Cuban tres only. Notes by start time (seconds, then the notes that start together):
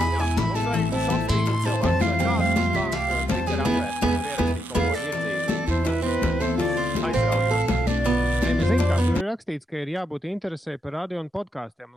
0.00 G#4
0.19 E4
0.56 A4
0.92 E4
1.29 A4
1.66 C5
2.02 F4
2.20 C4
2.57 F4
2.93 G4
3.11 F4
3.47 G#4
3.65 B3 E4 G#4
4.02 B3 E4 G#4
4.38 B3 E4 G#4
4.75 B3 E4 G#4
5.48 A4
5.85 E4
6.02 C4
6.40 A4
6.77 F4
7.14 C4
7.51 A4
7.87 D4
8.06 B3
8.42 F4
8.79 D4
8.98 B3